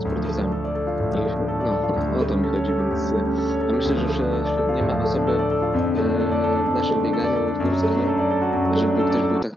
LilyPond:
\new Staff \with { instrumentName = "Grand piano" } { \time 4/4 \key d \minor \tempo 4 = 127 d,16 f16 a16 d'16 a'16 d''16 a'16 f'16 a,16 f16 a16 d'16 a'16 d''16 a'16 f'16 | d,16 g16 a16 cis'16 a'16 cis''16 a'16 g'16 d,16 g16 a16 cis'16 a'16 cis''16 a'16 g'16 | d,16 f16 a16 d'16 a'16 d''16 a'16 f'16 a,16 f16 a16 d'16 a'16 d''16 a'16 f'16 | f,16 d16 a16 d'16 a'16 d''16 a'16 d'16 f,16 d16 a16 d'16 a'16 d''16 a'16 d'16 |
\key d \major fis,16 fis16 a16 d'16 a'16 d''16 a'16 fis'16 fis,16 fis16 a16 d'16 a'16 d''16 a'16 fis'16 | }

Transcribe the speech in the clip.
sportowcami. Tak. No, o to mi chodzi, więc e, a myślę, że nie ma osoby e, w naszym bieganiu górskim, żeby ktoś był tak